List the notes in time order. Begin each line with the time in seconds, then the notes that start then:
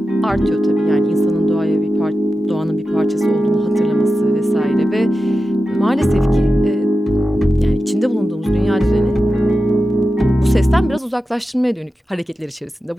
0.08 G3 A#3 C4 E4 G4
0.29 E1
0.39 G#3 C4 D#4 F4 G#4
0.76 G#3 C4 D#4 F4 G#4
2.85 G#3 C4 D#4 F4 G#4
3.21 G#3 A#3 D4 F4 G#4
3.75 G#3 A#3 D4 F4 G#4
3.91 G#3 A#3 D4 F4 G#4
4.59 G3 A#3 C4 E4 G4
5.66 G3 A#3 C4 E4 G4
5.97 G#3 C4 D#4 F4 G#4
6.01 F1
6.34 G#3 C4 D#4 F4 G#4
7.06 G#1
7.41 F1
8.43 G#1 G#3 C4 D#4 F4 G#4
8.79 A#1 G#3 A#3 D4 F4 G#4
9.15 A#1
9.33 G#3 A#3 D4 F4 G#4
9.48 G#3 A#3 D4 F4 G#4
10.17 C2 G3 A#3 C4 E4 G4